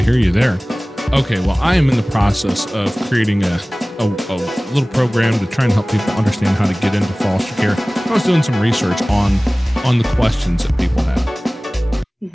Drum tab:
CC |--------------------------------|--------------------------------|--------------------------------|--------------------------------|
HH |x-x-x---x-x-x---x---x---x---o---|x---x---x---x---x---x-x-x---x-xx|x-x-x---x-x-x---x---x---x---o---|x---x---x---x---x-----x-x---x-x-|
SH |x---x---x---x---x---x---x---x---|x---x---x---x---x---x---x---x---|x---x---x---x---x---x---x---x---|x---x---x---x---x---x---x---x---|
SD |--------o-----o-----o---o-------|--o-----o-----o-----o-o-----o-oo|o-------o-----o-o-------o-------|o-o-----o-----o-o-------o---o---|
BD |o---o-----------------o-------o-|o---o---------o-----------------|--------------------------------|--------------------------------|

CC |--------------------------------|--------------------------------|x-------------------------------|--------------------------------|
HH |x-x-x---x-x-x-x-x-x-x---x---o-x-|x---x---x---x-x-----------------|x---x---x-x-x---x---x---x---x---|x---x---x---x---x-x---x-x---x---|
SH |x---x---x---x---x---x---x---x---|x---x---x---x-------------------|--------------------------------|--------------------------------|
SD |o---o---o---o-o-o---o---o-o-o---|o-o-o-o-o-o-o-o---------o-o---o-|--------o-----o-----o---o-------|o---o---o---o-----o---------o---|
BD |--------------------------------|--------------------------------|o---o-----------------o---------|--o-----------------------------|